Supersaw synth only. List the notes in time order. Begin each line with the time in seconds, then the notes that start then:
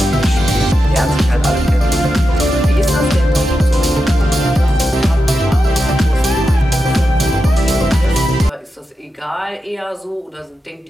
Already playing: B3 F4 G4
0.24 B3 F4 A4
0.36 B3 F4 G4
0.60 B3 F4 G4
0.72 C4 D4 F4
1.09 C4 D4 F4
1.44 C4 D4 F4
1.81 C4 D4 F4
2.29 C4 D4 F4
2.40 C4 D4 F4
2.64 C4 D4 F4
3.01 C4 D4 F4
3.36 C4 D4 F4
3.72 C4 D4 F4
4.20 C4 D4 F4
4.32 C4 D4 F4
4.56 C4 E4 G4
4.92 C4 E4 G4
5.28 C4 E4 G4
5.64 C4 E4 G4
6.13 C4 E4 G4
6.24 C4 E4 G4
6.48 C4 E4 G4
6.85 C4 E4 G4
7.20 C4 E4 G4
7.57 C4 E4 G4
7.92 C4 E4 A4
8.05 C4 E4 G4
8.29 C4 E4 G4
8.40 A3 F4 G4